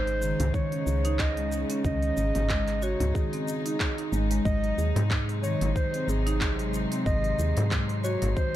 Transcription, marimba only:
0, 0, Header, 1, 2, 480
1, 0, Start_track
1, 0, Tempo, 652174
1, 1357, Time_signature, 4, 2, 24, 8
1, 6294, End_track
2, 0, Start_track
2, 0, Title_t, "Marimba"
2, 0, Program_c, 0, 12
2, 0, Note_on_c, 0, 63, 82
2, 147, Note_off_c, 0, 63, 0
2, 158, Note_on_c, 0, 51, 97
2, 235, Note_off_c, 0, 51, 0
2, 396, Note_on_c, 0, 51, 82
2, 518, Note_off_c, 0, 51, 0
2, 534, Note_on_c, 0, 61, 80
2, 633, Note_off_c, 0, 61, 0
2, 773, Note_on_c, 0, 63, 107
2, 999, Note_off_c, 0, 63, 0
2, 1011, Note_on_c, 0, 56, 77
2, 1112, Note_off_c, 0, 56, 0
2, 1254, Note_on_c, 0, 61, 73
2, 1313, Note_off_c, 0, 61, 0
2, 1357, Note_on_c, 0, 51, 74
2, 1586, Note_off_c, 0, 51, 0
2, 1596, Note_on_c, 0, 68, 74
2, 1826, Note_off_c, 0, 68, 0
2, 1837, Note_on_c, 0, 56, 80
2, 1914, Note_off_c, 0, 56, 0
2, 2078, Note_on_c, 0, 66, 102
2, 2206, Note_off_c, 0, 66, 0
2, 2317, Note_on_c, 0, 51, 79
2, 2438, Note_off_c, 0, 51, 0
2, 2453, Note_on_c, 0, 60, 74
2, 2552, Note_off_c, 0, 60, 0
2, 2692, Note_on_c, 0, 63, 98
2, 2792, Note_off_c, 0, 63, 0
2, 2932, Note_on_c, 0, 63, 75
2, 2992, Note_off_c, 0, 63, 0
2, 3040, Note_on_c, 0, 56, 79
2, 3115, Note_off_c, 0, 56, 0
2, 3176, Note_on_c, 0, 56, 91
2, 3271, Note_off_c, 0, 56, 0
2, 3280, Note_on_c, 0, 56, 81
2, 3508, Note_off_c, 0, 56, 0
2, 3520, Note_on_c, 0, 68, 74
2, 3748, Note_off_c, 0, 68, 0
2, 3762, Note_on_c, 0, 63, 83
2, 3989, Note_off_c, 0, 63, 0
2, 4001, Note_on_c, 0, 51, 105
2, 4076, Note_off_c, 0, 51, 0
2, 4239, Note_on_c, 0, 51, 76
2, 4360, Note_off_c, 0, 51, 0
2, 4374, Note_on_c, 0, 60, 77
2, 4473, Note_off_c, 0, 60, 0
2, 4612, Note_on_c, 0, 63, 104
2, 4838, Note_off_c, 0, 63, 0
2, 4854, Note_on_c, 0, 56, 73
2, 4953, Note_off_c, 0, 56, 0
2, 5096, Note_on_c, 0, 60, 71
2, 5154, Note_off_c, 0, 60, 0
2, 5198, Note_on_c, 0, 51, 80
2, 5427, Note_off_c, 0, 51, 0
2, 5438, Note_on_c, 0, 68, 78
2, 5667, Note_off_c, 0, 68, 0
2, 5677, Note_on_c, 0, 56, 81
2, 5754, Note_off_c, 0, 56, 0
2, 5920, Note_on_c, 0, 66, 101
2, 6046, Note_off_c, 0, 66, 0
2, 6157, Note_on_c, 0, 51, 76
2, 6279, Note_off_c, 0, 51, 0
2, 6294, End_track
0, 0, End_of_file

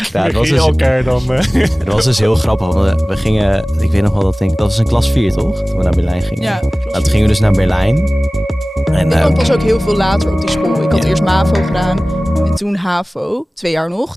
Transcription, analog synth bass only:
0, 0, Header, 1, 2, 480
1, 0, Start_track
1, 0, Tempo, 535714
1, 271, Time_signature, 4, 2, 24, 8
1, 11272, End_track
2, 0, Start_track
2, 0, Title_t, "Analog synth bass"
2, 0, Program_c, 0, 38
2, 508, Note_on_c, 0, 39, 91
2, 805, Note_off_c, 0, 39, 0
2, 894, Note_on_c, 0, 27, 81
2, 1369, Note_on_c, 0, 39, 83
2, 1383, Note_off_c, 0, 27, 0
2, 1649, Note_off_c, 0, 39, 0
2, 1711, Note_on_c, 0, 27, 84
2, 1800, Note_off_c, 0, 27, 0
2, 2090, Note_on_c, 0, 39, 79
2, 2152, Note_off_c, 0, 39, 0
2, 2430, Note_on_c, 0, 39, 88
2, 2726, Note_off_c, 0, 39, 0
2, 2808, Note_on_c, 0, 27, 76
2, 3291, Note_on_c, 0, 39, 82
2, 3305, Note_off_c, 0, 27, 0
2, 3570, Note_off_c, 0, 39, 0
2, 3632, Note_on_c, 0, 27, 83
2, 3720, Note_off_c, 0, 27, 0
2, 4013, Note_on_c, 0, 39, 78
2, 4074, Note_off_c, 0, 39, 0
2, 4348, Note_on_c, 0, 37, 88
2, 4645, Note_off_c, 0, 37, 0
2, 4732, Note_on_c, 0, 32, 88
2, 5215, Note_on_c, 0, 37, 85
2, 5229, Note_off_c, 0, 32, 0
2, 5492, Note_off_c, 0, 37, 0
2, 5552, Note_on_c, 0, 32, 83
2, 5640, Note_off_c, 0, 32, 0
2, 5933, Note_on_c, 0, 37, 79
2, 5993, Note_off_c, 0, 37, 0
2, 6269, Note_on_c, 0, 37, 86
2, 6566, Note_off_c, 0, 37, 0
2, 6653, Note_on_c, 0, 32, 82
2, 7132, Note_on_c, 0, 37, 88
2, 7146, Note_off_c, 0, 32, 0
2, 7411, Note_off_c, 0, 37, 0
2, 7467, Note_on_c, 0, 32, 82
2, 7557, Note_off_c, 0, 32, 0
2, 7849, Note_on_c, 0, 37, 79
2, 7912, Note_off_c, 0, 37, 0
2, 8187, Note_on_c, 0, 39, 91
2, 8485, Note_off_c, 0, 39, 0
2, 8572, Note_on_c, 0, 27, 82
2, 9056, Note_on_c, 0, 39, 84
2, 9069, Note_off_c, 0, 27, 0
2, 9332, Note_off_c, 0, 39, 0
2, 9391, Note_on_c, 0, 27, 82
2, 9480, Note_off_c, 0, 27, 0
2, 9775, Note_on_c, 0, 39, 77
2, 9834, Note_off_c, 0, 39, 0
2, 10112, Note_on_c, 0, 39, 87
2, 10407, Note_off_c, 0, 39, 0
2, 10492, Note_on_c, 0, 27, 81
2, 10973, Note_on_c, 0, 39, 86
2, 10986, Note_off_c, 0, 27, 0
2, 11251, Note_off_c, 0, 39, 0
2, 11272, End_track
0, 0, End_of_file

